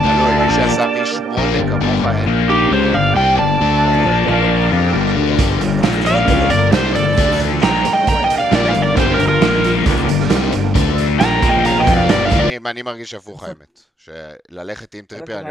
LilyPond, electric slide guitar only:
\new Staff \with { instrumentName = "Electric slide guitar" } { \time 4/4 \key g \minor \tempo 4 = 134 a''2~ a''8 r4. | r4. g'8 c''8 f''8 g''8 a''8~ | a''2~ a''8 r4. | r4. f''4 d''8 c''8 d''8~ |
d''8 r8 \tuplet 3/2 { bes''4 g''8 bes''8 g''8 f''8 d''8 f''8 d''8 } | \tuplet 3/2 { c''8 bes'8 bes'8~ } bes'8 r2 r8 | r4 \tuplet 3/2 { bes''4 g''8 bes''8 g''8 f''8 d''8 f''8 d''8 } | }